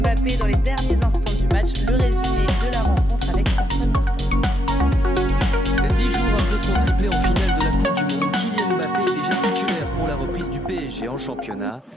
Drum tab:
HH |xxoxxxoxxxoxx-ox|xxoxxooxxxoxx-ox|xxoxxxoxxxoxx-ox|xxoxxooxxxoxx-ox|
SD |----------------|----o-------o---|----o-------o---|----o-------o---|
BD |o---o---o---o---|o---o---o---o---|o---o---o---o---|o---o---o---o---|

HH |xxoxxxoxxxoxoxox|----------------|
SD |----o-------oo-o|----------------|
BD |----------------|----------------|